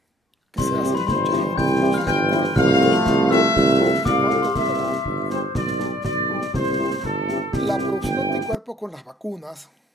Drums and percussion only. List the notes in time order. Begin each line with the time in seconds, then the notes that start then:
0.58 concert bass drum, snare, crash
0.83 snare
0.96 snare
1.08 concert bass drum, snare
1.33 snare
1.58 concert bass drum, snare
2.07 concert bass drum, snare
2.32 snare
2.44 snare
2.56 concert bass drum, snare
2.81 snare
2.94 snare
3.06 concert bass drum, snare
3.31 snare
3.56 concert bass drum, snare
4.06 concert bass drum, snare
4.31 snare
4.43 snare
4.55 concert bass drum, snare, crash
5.05 concert bass drum
5.30 snare
5.55 concert bass drum, snare
5.67 snare
5.80 snare
6.05 concert bass drum, snare
6.42 snare
6.54 concert bass drum, snare
7.04 concert bass drum
7.29 snare
7.53 concert bass drum, snare
7.66 snare
7.79 snare
8.04 concert bass drum, snare
8.41 snare